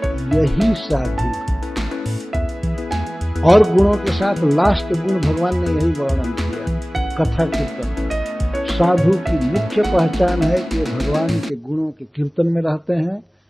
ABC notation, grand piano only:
X:1
M:4/4
L:1/16
Q:1/4=104
K:Alyd
V:1 name="Grand piano"
c2 e2 e4 a6 z2 | e4 g4 f8 | e12 z4 | f4 e4 d3 c3 c2 |
e2 e2 f4 e6 z2 |]